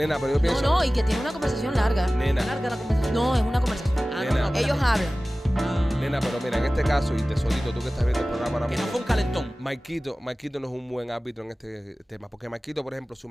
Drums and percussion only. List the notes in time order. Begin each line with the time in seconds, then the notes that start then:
0.14 open hi-hat
0.35 kick
0.48 closed hi-hat
0.66 kick
0.80 closed hi-hat
1.11 snare, closed hi-hat, tambourine
1.30 closed hi-hat
1.42 closed hi-hat
1.75 kick, closed hi-hat
2.08 closed hi-hat
2.26 kick
2.39 snare, closed hi-hat, tambourine
2.70 open hi-hat
2.90 kick
3.04 closed hi-hat
3.22 snare
3.34 kick, closed hi-hat
3.54 kick
3.66 snare, closed hi-hat, tambourine
3.85 kick, closed hi-hat
3.98 closed hi-hat
4.31 kick, closed hi-hat
4.63 closed hi-hat
4.81 kick
4.94 snare, closed hi-hat, tambourine
5.25 open hi-hat
5.45 kick
5.59 closed hi-hat
5.76 kick
5.91 closed hi-hat
6.21 snare, closed hi-hat, tambourine
6.41 closed hi-hat
6.53 closed hi-hat
6.86 kick, closed hi-hat
7.18 closed hi-hat
7.37 kick
7.50 snare, closed hi-hat, tambourine
7.80 open hi-hat
8.01 kick
8.14 closed hi-hat
8.33 snare
8.46 closed hi-hat
8.77 snare, closed hi-hat, tambourine
8.96 closed hi-hat
9.09 kick, snare, tambourine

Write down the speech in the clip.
Nena, pero yo No, pienso. no, y que tiene una conversación larga. Nena, ¿Se larga la conversación? No, es una conversación. Ah, no, Nena. no. Ellos hablan. Ah. nena, pero mira, en este caso, y tesorito, tú que estás viendo el programa ahora Que mismo. no fue un calentón. Maikito, Maikito no es un buen árbitro en este tema, porque Maikito, por ejemplo, sus